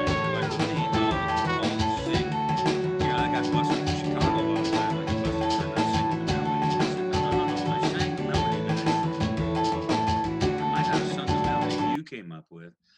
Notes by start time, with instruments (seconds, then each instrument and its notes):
Already playing: clean electric guitar F#4
0.07 fingered electric bass A1, steel-string acoustic guitar A2 A4, trumpet C#5, kick, ride, high conga, low conga, low agogo, shekere
0.16 low conga
0.24 clean electric guitar G4, ride, low conga
0.34 shekere
0.41 steel-string acoustic guitar E3, snare, ride, high conga, low agogo, shekere
0.50 low conga, shekere
0.59 fingered electric bass A1, clean electric guitar B4, snare, ride, low agogo
0.67 shekere
0.76 steel-string acoustic guitar A2, clean electric guitar A4, ride, high conga, shekere
0.93 fingered electric bass A2, steel-string acoustic guitar E4, trumpet A4, ride, low conga, low agogo, shekere
1.02 shekere
1.11 fingered electric bass E2, steel-string acoustic guitar A2 E4, trumpet G4, clean electric guitar C#5, kick, ride, high conga
1.28 clean electric guitar A4, ride, low conga, low agogo, shekere
1.36 low conga, shekere
1.45 fingered electric bass E2, trumpet F#4, clean electric guitar B4, ride, high conga, shekere
1.54 low conga
1.62 fingered electric bass A2, snare, ride, high conga, low agogo
1.71 shekere
1.79 steel-string acoustic guitar A2, clean electric guitar A4, ride, low conga, low agogo, shekere
1.88 shekere
1.96 fingered electric bass C#2, steel-string acoustic guitar C#4, clean electric guitar B4, kick, ride, low conga, shekere
2.06 steel-string acoustic guitar E4
2.13 fingered electric bass D2, clean electric guitar F#4, steel-string acoustic guitar F#4, muted steel-string acoustic guitar stroke, kick, ride, high conga, low conga, low agogo, shekere
2.32 clean electric guitar A4, ride
2.48 steel-string acoustic guitar F#3, ride, high conga, low conga, low agogo
2.57 low conga, shekere
2.66 fingered electric bass D2, clean electric guitar F#4, snare, ride, low conga, low agogo
2.83 steel-string acoustic guitar A2, clean electric guitar F#4, ride, high conga
3.00 fingered electric bass D3, steel-string acoustic guitar D4, clean electric guitar A4, ride, low conga, low agogo, shekere
3.09 shekere
3.17 fingered electric bass A1, steel-string acoustic guitar D3 F#4, kick, ride, high conga, shekere
3.35 clean electric guitar B4, ride, low agogo, shekere
3.43 low conga, shekere
3.52 fingered electric bass A1, steel-string acoustic guitar F#3, clean electric guitar A4, ride, high conga, low conga, shekere
3.62 low conga
3.70 fingered electric bass D3, clean electric guitar F#4, snare, ride, low agogo
3.87 steel-string acoustic guitar A2, ride, high conga, low agogo, shekere
4.04 fingered electric bass D2, steel-string acoustic guitar D4, clean electric guitar G4, ride, low conga, shekere
4.21 fingered electric bass A1, steel-string acoustic guitar A2 E3 C#4, clean electric guitar A4, kick, ride, high conga, low conga, low agogo, shekere
4.25 steel-string acoustic guitar E4 A4
4.38 clean electric guitar B4, ride
4.56 steel-string acoustic guitar E3, snare, ride, high conga, low conga, low agogo
4.64 low conga, shekere
4.73 fingered electric bass A1, clean electric guitar A4, snare, ride, low conga, low agogo
4.90 steel-string acoustic guitar A2, clean electric guitar B4, ride, high conga
5.07 fingered electric bass A2, steel-string acoustic guitar E4, clean electric guitar C#5, ride, low conga, low agogo, shekere
5.17 shekere
5.24 fingered electric bass E2, steel-string acoustic guitar A2 A4, kick, ride, high conga, shekere
5.41 clean electric guitar A4, ride, low conga, low agogo, shekere
5.50 low conga, shekere
5.58 fingered electric bass E2, steel-string acoustic guitar E3, clean electric guitar C#5, ride, high conga, low conga, shekere
5.69 low conga
5.76 fingered electric bass A2, clean electric guitar A4, snare, ride, low agogo
5.87 low conga
5.93 steel-string acoustic guitar A2, ride, high conga, low agogo, shekere
6.10 fingered electric bass A1, steel-string acoustic guitar E4, clean electric guitar F#4, ride, low conga, shekere
6.28 fingered electric bass D2, steel-string acoustic guitar D3 F#4, clean electric guitar F#4, kick, ride, high conga, low conga, low agogo, shekere
6.45 clean electric guitar A4, ride
6.62 steel-string acoustic guitar F#3, snare, ride, high conga, low conga, low agogo
6.70 low conga, shekere
6.79 fingered electric bass D2, clean electric guitar F#4, snare, ride, low conga, low agogo
6.96 steel-string acoustic guitar A2, clean electric guitar F#4, ride
7.13 fingered electric bass D3, steel-string acoustic guitar D4, clean electric guitar A4, ride, low conga, low agogo, shekere
7.31 fingered electric bass A1, steel-string acoustic guitar D3 F#4, kick, ride, high conga, shekere
7.48 clean electric guitar B4, ride, low conga, low agogo, shekere
7.57 low conga, shekere
7.65 fingered electric bass A1, steel-string acoustic guitar F#3, clean electric guitar A4, ride, high conga, low conga
7.75 low conga
7.83 fingered electric bass D3, clean electric guitar F#4, snare, ride, low agogo
7.92 low conga
7.99 muted steel-string acoustic guitar stroke, ride, high conga, low agogo, shekere
8.17 fingered electric bass D2, steel-string acoustic guitar D4, clean electric guitar G4, ride, low conga
8.34 fingered electric bass A1, steel-string acoustic guitar A2 A4, clean electric guitar A4, kick, ride, high conga, low conga, low agogo, shekere
8.43 low conga
8.51 clean electric guitar B4, ride, low conga, shekere
8.61 low conga
8.68 steel-string acoustic guitar E3, snare, ride, high conga, low agogo
8.77 low conga, shekere
8.86 fingered electric bass A1, clean electric guitar A4, snare, ride, low agogo
8.95 low conga
9.03 steel-string acoustic guitar A2, clean electric guitar B4, ride, high conga
9.13 shekere
9.20 fingered electric bass A2, steel-string acoustic guitar E4, clean electric guitar C#5, ride, low conga, low agogo, shekere
9.37 fingered electric bass E2, steel-string acoustic guitar A2 A4, kick, ride, high conga, low conga
9.55 clean electric guitar A4, ride, low agogo, shekere
9.63 low conga, shekere
9.72 fingered electric bass E2, steel-string acoustic guitar E3, clean electric guitar C#5, ride, high conga
9.81 low conga, shekere
9.89 fingered electric bass A2, clean electric guitar A4, snare, ride, low conga, low agogo, shekere
9.98 low conga
10.07 steel-string acoustic guitar A2, ride, high conga, low conga, low agogo, shekere
10.16 shekere
10.24 fingered electric bass A1, steel-string acoustic guitar E4, clean electric guitar F#4, kick, ride, low conga, shekere
10.41 fingered electric bass D2, steel-string acoustic guitar D3 F#4, clean electric guitar F#4, kick, ride, high conga, low conga, low agogo, shekere
10.58 clean electric guitar A4, ride
10.75 steel-string acoustic guitar F#3, snare, ride, high conga, low agogo
10.84 low conga, shekere
10.92 fingered electric bass D2, clean electric guitar F#4, snare, ride, low conga, low agogo
11.10 steel-string acoustic guitar A2, clean electric guitar F#4, ride, high conga
11.27 fingered electric bass D3, steel-string acoustic guitar D4, clean electric guitar A4, ride, low conga, low agogo, shekere
11.36 shekere
11.44 fingered electric bass A1, steel-string acoustic guitar D3 F#4, kick, ride, high conga, shekere
11.61 clean electric guitar B4, ride, low conga, low agogo, shekere
11.70 low conga, shekere
11.78 fingered electric bass A1, steel-string acoustic guitar F#3, clean electric guitar A4, ride, high conga, low conga
11.89 low conga